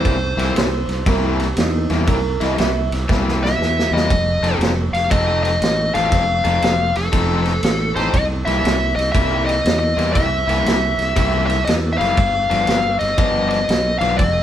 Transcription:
Already playing: overdriven electric guitar C3 G3 A#3 E4, lead electric guitar C5
0.05 fingered electric bass C2, kick, ride
0.37 fingered electric bass C2, overdriven electric guitar C3 G3 A#3 E4, snare, ride
0.55 fingered electric bass C2, clean electric guitar C5, snare, ride
0.88 fingered electric bass C2, snare, ride
1.06 fingered electric bass C2, overdriven electric guitar C3 G3 A#3 E4, clean electric guitar A#4, kick, snare, ride
1.26 clean electric guitar G4
1.39 snare, ride
1.56 fingered electric bass E2, clean electric guitar D#4, snare, ride
1.90 fingered electric bass E2, overdriven electric guitar C3 G3 A#3 E4, snare, ride
2.07 fingered electric bass C2, clean electric guitar A#4, kick, ride
2.41 fingered electric bass C2, overdriven electric guitar C3 G3 A#3 E4, clean electric guitar D#5, snare, ride
2.58 fingered electric bass C2, clean electric guitar E5, snare, ride
2.92 fingered electric bass C2, snare, ride
3.09 fingered electric bass C2, overdriven electric guitar C3 G3 A#3 E4, kick, snare
3.28 snare
3.44 lead electric guitar E5, snare
3.59 fingered electric bass E2, snare
3.79 snare
3.91 fingered electric bass E2, overdriven electric guitar C3 G3 A#3 E4, lead electric guitar D#5
3.97 snare
4.10 fingered electric bass F1, kick, ride
4.41 fingered electric bass F1, overdriven electric guitar F3 C4 D#4 A4, ride
4.45 snare
4.59 fingered electric bass F1, snare, ride
4.92 fingered electric bass F1, lead electric guitar F5, ride
4.96 snare
5.10 fingered electric bass F1, overdriven electric guitar F3 C4 D#4 A4, lead electric guitar D#5, kick, ride
5.43 lead electric guitar D#5, snare, ride
5.61 fingered electric bass A1, snare, ride
5.94 fingered electric bass A1, overdriven electric guitar F3 C4 D#4 A4, lead electric guitar F5, snare, ride
6.11 fingered electric bass F1, kick, snare, ride
6.44 fingered electric bass F1, overdriven electric guitar F3 C4 D#4 A4, snare, ride
6.62 fingered electric bass F1, snare, ride
6.95 fingered electric bass F1, lead electric guitar A4, snare, ride
7.12 fingered electric bass F1, overdriven electric guitar F3 C4 D#4 A4, kick, ride
7.45 snare, ride
7.63 fingered electric bass A1, snare, ride
7.96 fingered electric bass A1, overdriven electric guitar F3 C4 D#4 A4, lead electric guitar C5, snare, ride
8.13 fingered electric bass C2, lead electric guitar D#5, kick, ride
8.45 fingered electric bass C2, overdriven electric guitar C3 G3 A#3 E4, lead electric guitar E5, snare, ride
8.64 fingered electric bass C2, snare, ride
8.96 fingered electric bass C2, lead electric guitar D#5, ride
9.00 snare
9.12 fingered electric bass C2, overdriven electric guitar C3 G3 A#3 E4, lead electric guitar E5, kick, ride
9.46 lead electric guitar D#5, ride
9.50 snare
9.65 fingered electric bass E2, snare, ride
9.79 lead electric guitar D#5
9.97 fingered electric bass E2, overdriven electric guitar C3 G3 A#3 E4, snare, ride
10.13 fingered electric bass C2, lead electric guitar E5, kick, ride
10.48 fingered electric bass C2, overdriven electric guitar C3 G3 A#3 E4, snare, ride
10.65 fingered electric bass C2, snare, ride
10.98 fingered electric bass C2, snare, ride
11.16 fingered electric bass C2, overdriven electric guitar C3 G3 A#3 E4, kick, ride
11.46 lead electric guitar E5, ride
11.51 snare
11.65 fingered electric bass E2, lead electric guitar D#5, snare, ride
11.93 lead electric guitar E5
11.98 fingered electric bass F#1, overdriven electric guitar C3 G3 A#3 E4, lead electric guitar F5, ride
12.02 snare
12.17 fingered electric bass G1, kick, ride
12.50 fingered electric bass G1, overdriven electric guitar G2 F3 B3 D4, snare, ride
12.67 fingered electric bass G1, snare, ride
12.99 fingered electric bass G1, lead electric guitar D#5, snare, ride
13.18 fingered electric bass G1, overdriven electric guitar G2 F3 B3 D4, kick, ride
13.49 lead electric guitar D#5, snare, ride
13.69 fingered electric bass B1, snare, ride
13.99 fingered electric bass B1, overdriven electric guitar G2 F3 B3 D4, lead electric guitar F5, ride
14.03 snare
14.18 fingered electric bass F1, lead electric guitar D#5, kick, ride

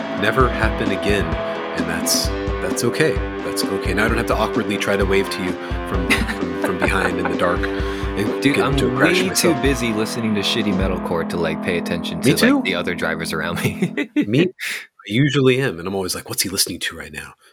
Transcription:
Already playing: overdriven electric guitar A2 E3 A3 C#4 E4
0.17 overdriven electric guitar A2 E3 A3 C#4 E4, crash
0.40 overdriven electric guitar E3 G#3 B3 E4, kick, crash
0.53 snare
0.62 overdriven electric guitar E3 G#3 B3, kick, crash
0.66 overdriven electric guitar E4
0.86 overdriven electric guitar E3 G#3 B3 E4, snare, clap, crash
1.09 overdriven electric guitar E3 G#3 B3 E4, kick, crash
1.21 kick
1.32 overdriven electric guitar E3 G#3 B3 E4, kick, crash
1.55 overdriven electric guitar E3 G#3 B3 E4, crash
1.78 overdriven electric guitar E3 G#3 B3 E4, snare, clap, crash
2.02 overdriven electric guitar E3 G#3 B3 E4, snare
2.14 snare
2.24 overdriven electric guitar G3 D4 G4 B4, kick, crash
2.47 overdriven electric guitar G3 D4 G4 B4, kick, clap, ride
2.70 overdriven electric guitar G3 D4 G4 B4, snare, clap, ride
2.93 overdriven electric guitar G3 D4 G4 B4, ride
3.16 overdriven electric guitar G3 D4 G4 B4, kick, ride
3.39 overdriven electric guitar G3 D4 G4 B4, snare, ride
3.62 overdriven electric guitar G3 D4 G4 B4, snare, clap, ride
3.85 overdriven electric guitar G3 D4 G4 B4, kick, ride
4.08 overdriven electric guitar G3 D4 G4 B4, kick, ride
4.32 overdriven electric guitar G3 D4 G4 B4, kick, clap, ride
4.54 overdriven electric guitar G3 D4 G4 B4, snare, clap, ride
4.78 overdriven electric guitar G3 D4 G4 B4, ride
5.01 overdriven electric guitar F3 C4 F4 C5, kick, ride
5.25 overdriven electric guitar F3 C4 F4 C5, snare, ride
5.47 overdriven electric guitar F3 C4 F4 C5, snare, clap, ride
5.70 overdriven electric guitar F3 C4 F4 C5, kick, ride
5.94 overdriven electric guitar G3 D4 G4 B4, kick, ride
6.17 overdriven electric guitar G3 D4 G4 B4, kick, ride
6.40 overdriven electric guitar G3 D4 G4 B4, snare, ride
6.63 overdriven electric guitar G3 D4 G4 B4, ride
6.87 overdriven electric guitar G3 D4 G4 B4, kick, ride
7.10 overdriven electric guitar G3 D4 G4 B4, ride
7.33 overdriven electric guitar G3 D4 G4 B4, snare, ride
7.56 overdriven electric guitar G3 D4 G4 B4, kick, ride
7.79 overdriven electric guitar G3 D4 G4 B4, kick, ride
8.03 overdriven electric guitar G3 D4 G4 B4, kick, ride
8.26 overdriven electric guitar G3 D4 G4 B4, snare, ride
8.49 overdriven electric guitar G3 D4 G4 B4, ride
8.72 overdriven electric guitar G3 D4 G4 B4, kick, ride
8.96 overdriven electric guitar G3 D4 G4 B4, ride
9.18 overdriven electric guitar A#3 F4 A#4 F5, snare, ride
9.42 overdriven electric guitar A#3 F4 A#4 F5, snare
9.55 snare
9.65 overdriven electric guitar E3 G#3 B3 E4, kick, crash
10.59 snare
10.71 snare
10.81 kick

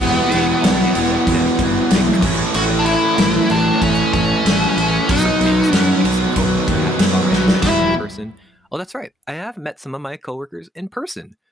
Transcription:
Already playing: distorted electric guitar B3, lead electric guitar B3
0.00 fingered electric bass E1, distorted electric guitar E2 B2 E3 G3 B3 E4, kick, crash
0.32 fingered electric bass E1, distorted electric guitar E2 B2 E3, crash
0.64 fingered electric bass B1, distorted electric guitar E2 B2 E3, snare, crash
0.95 fingered electric bass E1, distorted electric guitar E2 B2 E3, crash
1.27 fingered electric bass E1, distorted electric guitar E2 B2 E3, kick, crash
1.59 fingered electric bass G1, distorted electric guitar E2 B2 E3, kick, crash
1.91 fingered electric bass B1, distorted electric guitar E2 B2 E3, snare, crash
2.22 fingered electric bass A1, distorted electric guitar A2 E3 A3 C#4 E4, kick, crash
2.54 fingered electric bass A1, distorted electric guitar A2 E3 A3, lead electric guitar F#4, crash
2.79 lead electric guitar D4
2.85 distorted electric guitar A2 E3 A3, lead electric guitar E4, crash
3.18 fingered electric bass A1, distorted electric guitar A2 E3 A3, snare, crash
3.49 fingered electric bass A1, distorted electric guitar A2 E3 A3, lead electric guitar D4, crash
3.81 fingered electric bass A1, distorted electric guitar A2 E3 A3, lead electric guitar C#4, kick, crash
4.13 fingered electric bass A1, distorted electric guitar A2 E3 A3, lead electric guitar C#4, kick, crash
4.45 fingered electric bass A1, distorted electric guitar A2 E3 A3 C#4 E4, snare, crash
4.76 fingered electric bass A1, distorted electric guitar A2 E3 A3, crash
5.08 fingered electric bass B1, distorted electric guitar B2 D#3 F#3 B3 D#4, lead electric guitar D#4, kick, crash
5.40 fingered electric bass B1, distorted electric guitar B2 F#3 B3, crash
5.72 fingered electric bass F#2, distorted electric guitar B2 F#3 B3, lead electric guitar C#4, snare, crash
6.04 fingered electric bass B1, distorted electric guitar B2 F#3 B3, crash
6.36 fingered electric bass B1, distorted electric guitar B2 F#3 B3, kick, crash
6.68 fingered electric bass D#2, distorted electric guitar B2 F#3 B3, kick, crash
6.99 fingered electric bass F#2, distorted electric guitar B2 F#3 B3, snare, crash
7.31 fingered electric bass B1, distorted electric guitar B2 D#3 F#3 B3 D#4, snare
7.48 snare
7.62 fingered electric bass E1, distorted electric guitar E2 B2 E3 B3 E4 G4, lead electric guitar E4, kick, snare, crash

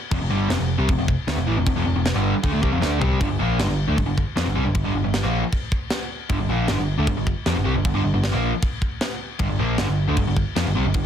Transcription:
0.11 picked electric bass F1, overdriven electric guitar F2 C3, kick, crash
0.21 picked electric bass F1, overdriven electric guitar F2 C3
0.30 picked electric bass G1, overdriven electric guitar G2 D3 G3
0.49 picked electric bass F1, overdriven electric guitar F2 C3, snare, crash
0.59 picked electric bass F1, overdriven electric guitar F2 C3
0.78 picked electric bass C2, overdriven electric guitar C3 G3
0.89 picked electric bass F1, overdriven electric guitar F2 C3, kick, crash
0.98 picked electric bass F1, overdriven electric guitar F2 C3
1.08 kick
1.27 picked electric bass D2, overdriven electric guitar D3 A3, snare, crash
1.37 picked electric bass F1, overdriven electric guitar F2 C3
1.47 picked electric bass A1, overdriven electric guitar A2 E3
1.57 picked electric bass F1, overdriven electric guitar F2 C3
1.67 picked electric bass F1, overdriven electric guitar F2 C3, kick, crash
1.76 picked electric bass F1, overdriven electric guitar F2 C3
1.85 picked electric bass F1, overdriven electric guitar F2 C3
1.96 picked electric bass F1, overdriven electric guitar F2 C3
2.06 snare, crash
2.14 picked electric bass G1, overdriven electric guitar G2 D3 G3
2.43 picked electric bass D2, overdriven electric guitar D3 A3, kick, crash
2.53 picked electric bass D2, overdriven electric guitar D3 A3
2.62 picked electric bass C2, overdriven electric guitar C3 G3, kick
2.71 picked electric bass F1, overdriven electric guitar F2 C3
2.81 picked electric bass D2, overdriven electric guitar D3 A3 D4, snare
3.00 picked electric bass C2, overdriven electric guitar C3 G3 C4, floor tom
3.20 overdriven electric guitar G2 D3, kick, crash
3.29 picked electric bass G1, overdriven electric guitar G2 D3
3.39 picked electric bass A#1, overdriven electric guitar A#2 F3 A#3
3.59 picked electric bass G1, overdriven electric guitar G2 D3, snare, crash
3.69 picked electric bass G1, overdriven electric guitar G2 D3
3.88 picked electric bass D2, overdriven electric guitar D3 A3
3.97 picked electric bass G1, overdriven electric guitar G2 D3, kick, crash
4.06 picked electric bass G1, overdriven electric guitar G2 D3
4.18 kick
4.36 picked electric bass F2, overdriven electric guitar F3 C4, snare, crash
4.45 picked electric bass G1, overdriven electric guitar G2 D3
4.55 picked electric bass C2, overdriven electric guitar C3 G3
4.65 picked electric bass G1, overdriven electric guitar G2 D3
4.75 picked electric bass G1, overdriven electric guitar G2 D3, kick, crash
4.84 picked electric bass G1, overdriven electric guitar G2 D3
4.95 picked electric bass G1, overdriven electric guitar G2 D3
5.04 picked electric bass G1, overdriven electric guitar G2 D3
5.14 snare, crash
5.23 picked electric bass A#1, overdriven electric guitar A#2 F3 A#3
5.52 kick, crash
5.72 kick
5.90 snare, crash
6.29 picked electric bass G1, overdriven electric guitar G2 D3, kick, crash
6.39 picked electric bass G1, overdriven electric guitar G2 D3
6.49 picked electric bass A#1, overdriven electric guitar A#2 F3 A#3
6.68 picked electric bass G1, overdriven electric guitar G2 D3, snare, crash
6.78 picked electric bass G1, overdriven electric guitar G2 D3
6.98 picked electric bass D2, overdriven electric guitar D3 A3
7.07 overdriven electric guitar G2 D3, kick, crash
7.17 picked electric bass G1, overdriven electric guitar G2 D3
7.27 kick
7.46 picked electric bass F2, overdriven electric guitar F3 C4, snare, crash
7.56 picked electric bass G1, overdriven electric guitar G2 D3
7.65 picked electric bass C2, overdriven electric guitar C3 G3
7.75 picked electric bass G1, overdriven electric guitar G2 D3
7.85 picked electric bass G1, overdriven electric guitar G2 D3, kick, crash
7.94 picked electric bass G1, overdriven electric guitar G2 D3
8.04 picked electric bass G1, overdriven electric guitar G2 D3
8.14 picked electric bass G1, overdriven electric guitar G2 D3
8.24 snare, crash
8.32 picked electric bass A#1, overdriven electric guitar A#2 F3 A#3
8.63 kick, crash
8.82 kick
9.01 snare, crash
9.39 picked electric bass G1, overdriven electric guitar G2 D3, kick, crash
9.49 picked electric bass G1, overdriven electric guitar G2 D3
9.59 picked electric bass A#1, overdriven electric guitar A#2 F3 A#3
9.78 picked electric bass G1, overdriven electric guitar G2 D3, snare, crash
9.88 picked electric bass G1, overdriven electric guitar G2 D3
10.08 picked electric bass D2, overdriven electric guitar D3 A3
10.17 picked electric bass G1, overdriven electric guitar G2 D3, kick, crash
10.27 picked electric bass G1, overdriven electric guitar G2 D3
10.37 kick
10.56 picked electric bass F2, overdriven electric guitar F3 C4, snare, crash
10.66 picked electric bass G1, overdriven electric guitar G2 D3
10.75 picked electric bass C2, overdriven electric guitar C3 G3
10.85 picked electric bass G1, overdriven electric guitar G2 D3
10.94 picked electric bass G1, overdriven electric guitar G2 D3, kick, crash

